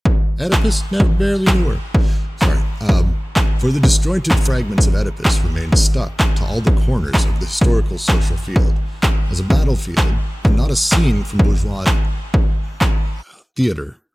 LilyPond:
\new DrumStaff \with { instrumentName = "Drums" } \drummode { \time 4/4 \tempo 4 = 127 bd4 <hc bd>4 bd4 <hc bd>4 | bd4 <hc bd>4 bd4 <hc bd>4 | bd4 <hc bd>4 bd4 <hc bd>4 | bd4 <hc bd>4 bd4 <hc bd>4 |
bd4 <hc bd>4 bd4 <hc bd>4 | bd4 <hc bd>4 bd4 <hc bd>4 | bd4 <hc bd>4 bd4 <hc bd>4 | }